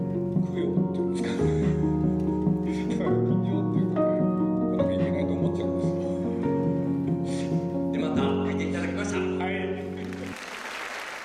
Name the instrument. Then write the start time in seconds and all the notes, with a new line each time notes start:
felt piano
Already playing: F#2 C#3 F#3 A#3 F4 A#4 C#5
0.14 F4
0.36 F#3
0.57 F4
0.77 F#3
0.98 F4
1.19 A#3
1.39 D#2 G#4
1.62 F#3
1.83 D#4
2.04 F#3
2.27 D#4
2.46 F#3
2.68 D#4
2.88 A#3
3.06 A#2 F#4
3.30 F#3
3.53 D#4
3.76 F#3
3.96 D#4 D#5
4.20 F#3
4.40 D#4
4.61 A#3
4.79 F#2 C#5
4.99 F3
5.22 C#4
5.42 F3
5.63 C#4
5.83 F3
6.04 C#4
6.24 A#3
6.43 C#3 A#4
6.64 F3
6.87 C#4
7.08 F3
7.28 C#4
7.51 F3
7.74 C#4
7.98 A#3
8.15 F#2 F#3 A#3 G#4
8.19 C#4
9.15 F#4